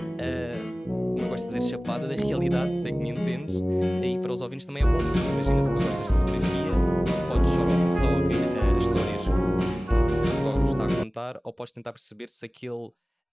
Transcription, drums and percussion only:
4.80 kick medium
4.98 snare medium
5.15 snare medium
5.46 kick medium
5.79 snare medium
6.10 kick medium
6.26 snare medium
6.42 snare medium
6.73 kick medium
7.05 snare medium
7.35 kick medium
7.52 snare medium
7.68 snare medium
7.98 kick medium
8.31 snare medium
8.62 kick medium
8.79 snare soft
8.96 snare medium
9.26 kick medium
9.60 snare medium
9.91 kick medium
10.07 snare soft
10.24 snare medium
10.55 kick medium
10.89 snare medium

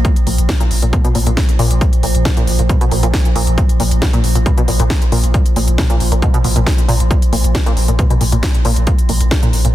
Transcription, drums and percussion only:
0.05 kick loud
0.05 closed hi-hat medium
0.16 closed hi-hat medium
0.27 open hi-hat loud
0.38 closed hi-hat medium
0.49 kick loud
0.49 snare loud
0.49 closed hi-hat medium
0.60 closed hi-hat medium
0.71 open hi-hat loud
0.82 closed hi-hat medium
0.93 kick loud
0.93 closed hi-hat medium
1.04 closed hi-hat medium
1.15 open hi-hat loud
1.27 closed hi-hat medium
1.37 kick loud
1.37 snare loud
1.37 closed hi-hat medium
1.49 closed hi-hat medium
1.59 open hi-hat loud
1.71 closed hi-hat medium
1.81 kick loud
1.81 closed hi-hat medium
1.93 closed hi-hat medium
2.03 open hi-hat loud
2.15 closed hi-hat medium
2.25 kick loud
2.25 snare loud
2.25 closed hi-hat medium
2.37 closed hi-hat medium
2.47 open hi-hat loud
2.59 closed hi-hat medium
2.69 kick loud
2.69 closed hi-hat medium
2.81 closed hi-hat medium
2.91 open hi-hat loud
3.03 closed hi-hat medium
3.14 kick loud
3.14 snare loud
3.14 closed hi-hat medium
3.25 closed hi-hat medium
3.36 open hi-hat loud
3.47 closed hi-hat medium
3.58 kick loud
3.58 closed hi-hat medium
3.69 closed hi-hat medium
3.80 open hi-hat loud
3.91 closed hi-hat medium
4.02 kick loud
4.02 snare loud
4.02 closed hi-hat medium
4.13 closed hi-hat medium
4.24 open hi-hat loud
4.35 closed hi-hat medium
4.46 kick loud
4.46 closed hi-hat medium
4.58 closed hi-hat medium
4.68 open hi-hat loud
4.80 closed hi-hat medium
4.90 kick loud
4.90 snare loud
4.90 closed hi-hat medium
5.02 closed hi-hat medium
5.12 open hi-hat loud
5.24 closed hi-hat medium
5.34 kick loud
5.34 closed hi-hat medium
5.46 closed hi-hat medium
5.56 open hi-hat loud
5.68 closed hi-hat medium
5.78 kick loud
5.78 snare loud
5.78 closed hi-hat medium
5.90 closed hi-hat medium
6.00 open hi-hat loud
6.12 closed hi-hat medium
6.22 kick loud
6.22 closed hi-hat medium
6.34 closed hi-hat medium
6.44 open hi-hat loud
6.56 closed hi-hat medium
6.66 kick loud
6.66 snare loud
6.66 closed hi-hat medium
6.78 closed hi-hat medium
6.89 open hi-hat loud
7.00 closed hi-hat medium
7.11 kick loud
7.11 closed hi-hat medium
7.22 closed hi-hat medium
7.33 open hi-hat loud
7.44 closed hi-hat medium
7.55 kick loud
7.55 snare loud
7.55 closed hi-hat medium
7.66 closed hi-hat medium
7.77 open hi-hat loud
7.88 closed hi-hat medium
7.99 kick loud
7.99 closed hi-hat medium
8.10 closed hi-hat medium
8.21 open hi-hat loud
8.32 closed hi-hat medium
8.43 kick loud
8.43 snare loud
8.43 closed hi-hat medium
8.54 closed hi-hat medium
8.65 open hi-hat loud
8.76 closed hi-hat medium
8.87 kick loud
8.87 closed hi-hat medium
8.99 closed hi-hat medium
9.09 open hi-hat loud
9.21 closed hi-hat medium
9.31 kick loud
9.31 snare loud
9.31 closed hi-hat medium
9.43 closed hi-hat medium
9.53 open hi-hat loud
9.65 closed hi-hat medium

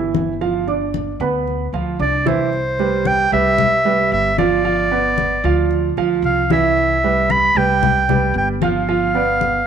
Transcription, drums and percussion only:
0.14 high conga medium
0.41 high conga soft
0.68 high conga soft
0.94 high conga medium
1.20 high conga soft
1.47 high conga soft
1.74 high conga soft
2.00 high conga soft
2.27 high conga medium
2.53 high conga soft
2.79 high conga soft
3.05 high conga medium
3.32 high conga soft
3.58 high conga soft
3.58 low conga medium
3.85 high conga soft
4.12 high conga soft
4.38 high conga medium
4.65 high conga soft
4.92 high conga soft
5.18 high conga medium
5.45 high conga soft
5.71 high conga soft
5.97 high conga soft
6.24 high conga soft
6.50 high conga medium
6.77 high conga soft
7.04 high conga soft
7.30 high conga medium
7.56 high conga soft
7.83 high conga soft
7.83 low conga medium
8.09 high conga soft
8.09 low conga medium
8.36 high conga soft
8.62 high conga medium
8.89 high conga soft
9.15 high conga soft
9.41 high conga medium

